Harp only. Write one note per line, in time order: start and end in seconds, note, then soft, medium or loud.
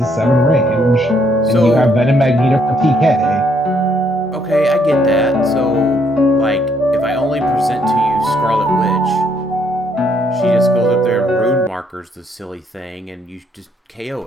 0.00 2.43 E2 soft
0.22 2.43 B2 soft
0.66 2.43 E3 soft
1.09 4.42 A3 soft
2.38 4.97 D2 medium
2.80 3.28 A2 soft
3.23 4.97 D3 soft
3.65 4.97 F#3 soft
4.91 7.45 C#2 medium
5.34 5.80 A2 soft
5.74 7.45 C#3 soft
6.16 7.47 C#4 soft
7.41 10.01 D2 medium
7.83 8.28 A2 soft
8.26 10.01 D3 soft
8.68 10.01 F#3 soft
9.97 11.67 B2 soft
10.42 11.67 F#3 soft
10.84 11.67 D4 soft
11.28 11.67 F#4 soft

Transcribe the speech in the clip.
a seven range and So- you have Venom Magneto for TK. Okay, I get that. So like, if I only present to you Scarlet Witch, she just goes up there and rune markers the silly thing, and you just KO